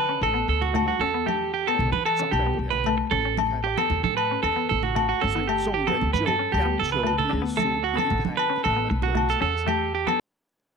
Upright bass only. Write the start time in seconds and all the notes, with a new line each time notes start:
Already playing: D3
0.21 A1
0.48 D2
0.99 E2
1.79 B1
1.92 E3
2.32 B1
2.59 B1
3.12 A1
3.90 E2
4.03 A2
4.43 E2
4.71 A1
5.24 G1
6.02 D2
6.14 G2
6.54 D2
6.81 C#2
7.33 D2
8.11 A1
8.25 D3
8.66 A1
8.91 B1
9.41 E2